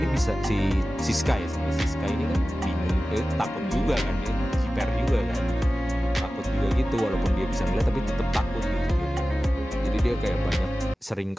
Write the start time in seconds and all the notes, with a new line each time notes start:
Already playing: C2 D#3 F3 G#3 C4 D#4 G#4
0.04 C4
0.16 G1 D#3 G3 C#4 F4, kick, shaker
0.31 G3
0.44 A#3, low woodblock, shaker
0.58 C#4 D#4
0.71 D#3 C#4, kick, shaker
0.85 G3
0.98 D#2 A#3, shaker
1.12 A#3 C#4, shaker
1.25 D#3 C4, kick, shaker
1.39 C#4
1.53 A#3 C#4, shaker
1.67 C#4
1.80 D#3, kick, clap, shaker
1.94 G3
2.07 A#3 C4, shaker
2.21 C#4
2.35 D#3 C#4 C5, kick, shaker
2.49 G3, shaker
2.62 A#3, low woodblock, shaker
2.76 C4 C#4
2.89 D#3, kick, shaker
3.03 C#4
3.17 A#3, shaker
3.30 C#4, shaker
3.44 D#3 A#3, shaker
3.58 G3
3.71 F1 A#3, shaker
3.85 C#4
3.98 D#3, clap, shaker
4.12 G3
4.26 G1 A#3 C4, shaker
4.39 C#4
4.53 A#1 F3 A#3 C#5, kick, shaker
4.66 A#3
4.80 A#3 C#4, low woodblock, shaker
4.94 F4
5.07 F3, kick, shaker
5.21 A#3
5.35 C4 C#4, shaker
5.48 F4, shaker
5.55 D#4
5.62 F3 C#4, kick, shaker
5.76 F4
5.89 C#4, shaker
6.03 F4
6.16 F3 C#4, kick, clap, shaker
6.30 A#3
6.44 G#1 C4 C#4, shaker
6.57 F4
6.71 F3 C#4 D#4, kick, shaker
6.85 A#3
6.98 C#4, low woodblock, shaker
7.12 F1 C4 F4
7.26 F3 A#3, kick, shaker
7.40 F4
7.53 C#4, shaker
7.66 G3 F4, shaker
7.80 F3 G#3, kick, shaker
7.94 A#3
8.08 A#3 C#4, shaker
8.22 F4
8.35 F3, kick, clap, shaker
8.49 A#3
8.62 C#4 D#4, shaker
8.76 F4
8.89 C#2 C#3 F3 F4 C5, kick, shaker
9.03 C#4
9.17 C4, low woodblock, shaker
9.30 C#4 D#4
9.44 F3 C#4, kick, shaker
9.58 G#3
9.71 G#1 C4, shaker
9.85 A#3 C#4, shaker
9.99 F3 C4, kick, shaker
10.12 G#3
10.26 C4 C#4, shaker
10.39 C#4
10.53 F3, kick, clap, shaker
10.67 C#4
10.80 C4, shaker